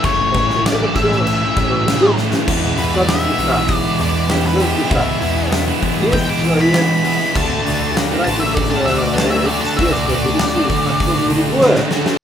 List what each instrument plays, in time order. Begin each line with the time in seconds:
0.04 picked electric bass F#1, distorted electric guitar A2 E3 A3 C#4 E4, lead electric guitar C#5, kick, crash
0.20 distorted electric guitar A3 C#4 E4
0.34 picked electric bass A1, distorted electric guitar E3 A3 C#4 E4, kick, crash
0.50 distorted electric guitar A3 C#4 E4, snare
0.65 distorted electric guitar A2 E3 A3 C#4 E4, lead electric guitar D5, muted distorted electric guitar stroke, snare, crash
0.82 distorted electric guitar A3 C#4 E4
0.96 picked electric bass A2, distorted electric guitar A2 E3 A3 C#4 E4, lead electric guitar E5, kick, crash
1.11 distorted electric guitar A3 C#4 E4, snare
1.27 crash
1.43 distorted electric guitar A3 C#4 E4
1.55 picked electric bass A2, distorted electric guitar E3 A3 C#4 E4, kick, crash
1.71 distorted electric guitar A3 C#4 E4
1.86 distorted electric guitar A2 E3 A3 C#4 E4, snare, crash
2.04 distorted electric guitar A3 C#4 E4
2.16 distorted electric guitar E3 A3 C#4 E4, snare
2.31 distorted electric guitar A3 C#4 E4, snare
2.46 picked electric bass E2, distorted electric guitar E3 G#3 B3 E4, kick, crash
2.62 distorted electric guitar G#3 B3 E4
2.77 picked electric bass E2, distorted electric guitar E3 G#3 B3 E4, lead electric guitar B4, open hi-hat
2.92 distorted electric guitar G#3 B3 E4, lead electric guitar D5
3.08 distorted electric guitar E3 G#3 B3 E4, lead electric guitar E5, muted distorted electric guitar stroke, snare, open hi-hat
3.23 distorted electric guitar G#3 B3 E4
3.38 picked electric bass B1, distorted electric guitar E3 G#3 B3 E4, open hi-hat
3.53 distorted electric guitar G#3 B3 E4
3.68 kick, open hi-hat
3.75 lead electric guitar D5
3.85 distorted electric guitar G#3 B3 E4
3.98 picked electric bass E2, distorted electric guitar E3 G#3 B3 E4, lead electric guitar D5, open hi-hat
4.13 distorted electric guitar G#3 B3 E4
4.28 distorted electric guitar E3 G#3 B3 E4, lead electric guitar G4, snare, open hi-hat
4.45 distorted electric guitar G#3 B3 E4, lead electric guitar B4
4.59 distorted electric guitar E3 G#3 B3 E4, lead electric guitar G4, open hi-hat
4.75 distorted electric guitar G#3 B3 E4
4.89 picked electric bass C#2, distorted electric guitar E3 G#3 B3 E4, lead electric guitar E4, kick, open hi-hat
5.05 distorted electric guitar G#3 B3 E4
5.21 picked electric bass E2, distorted electric guitar E3 G#3 B3 E4, open hi-hat
5.36 distorted electric guitar G#3 B3 E4
5.50 distorted electric guitar E3 G#3 B3 E4, muted distorted electric guitar stroke, snare, open hi-hat
5.68 distorted electric guitar G#3 B3 E4
5.82 distorted electric guitar E3 G#3 B3 E4, picked electric bass E3, kick, open hi-hat
5.97 distorted electric guitar G#3 B3 E4
6.12 lead electric guitar G5, kick, open hi-hat
6.27 distorted electric guitar G#3 B3 E4, lead electric guitar D6
6.43 distorted electric guitar E3 G#3 B3 E4, picked electric bass E3, open hi-hat
6.59 distorted electric guitar G#3 B3 E4, lead electric guitar B5
6.73 distorted electric guitar E3 G#3 B3 E4, snare, open hi-hat
6.88 distorted electric guitar G#3 B3 E4
7.04 distorted electric guitar E3 G#3 B3 E4, open hi-hat
7.19 distorted electric guitar G#3 B3 E4
7.34 picked electric bass D2, distorted electric guitar D3 A3 D4 F#4, lead electric guitar A5, kick, crash
7.50 distorted electric guitar A3 D4 F#4
7.65 picked electric bass D2, distorted electric guitar D3 A3 D4 F#4, open hi-hat
7.80 distorted electric guitar A3 D4 F#4
7.95 distorted electric guitar D3 A3 D4 F#4, muted distorted electric guitar stroke, snare, open hi-hat
8.11 distorted electric guitar A3 D4 F#4
8.24 picked electric bass A1, distorted electric guitar D3 A3 D4, lead electric guitar A5, open hi-hat
8.29 distorted electric guitar F#4
8.40 distorted electric guitar A3 D4 F#4, lead electric guitar E5
8.55 lead electric guitar D5, kick, open hi-hat
8.70 distorted electric guitar D4 F#4, lead electric guitar A5
8.74 distorted electric guitar A3
8.85 picked electric bass D2, distorted electric guitar D3 A3 D4 F#4, lead electric guitar E5, open hi-hat
8.98 distorted electric guitar F#4, lead electric guitar D5
9.03 distorted electric guitar A3 D4
9.14 distorted electric guitar D3 A3 D4, lead electric guitar A5
9.18 distorted electric guitar F#4, snare, open hi-hat
9.30 distorted electric guitar F#4, lead electric guitar E5
9.35 distorted electric guitar A3 D4
9.46 distorted electric guitar D3 A3 D4 F#4, lead electric guitar D5, open hi-hat
9.61 distorted electric guitar A3 D4 F#4, lead electric guitar A5
9.76 picked electric bass C#2, distorted electric guitar D3 A3 D4 F#4, lead electric guitar E5, kick, open hi-hat
9.93 distorted electric guitar A3 D4 F#4, lead electric guitar D5
10.06 picked electric bass D2, distorted electric guitar D3 A3 D4 F#4, lead electric guitar D5, open hi-hat
10.23 distorted electric guitar A3 D4 F#4
10.38 distorted electric guitar D3 A3 D4 F#4, muted distorted electric guitar stroke, snare, open hi-hat
10.55 distorted electric guitar A3 D4 F#4
10.69 distorted electric guitar D3 A3 D4 F#4, picked electric bass D3, kick, open hi-hat
10.83 distorted electric guitar A3 D4 F#4
11.00 kick, open hi-hat
11.16 distorted electric guitar A3 D4 F#4
11.29 distorted electric guitar D3 A3 D4 F#4, picked electric bass D3, open hi-hat
11.34 distorted electric guitar D4
11.44 distorted electric guitar A3 D4 F#4
11.60 distorted electric guitar D3 A3 D4 F#4, snare
11.75 distorted electric guitar A3 D4 F#4, snare
11.90 distorted electric guitar D3 A3 D4 F#4, snare
12.05 distorted electric guitar A3 D4 F#4, snare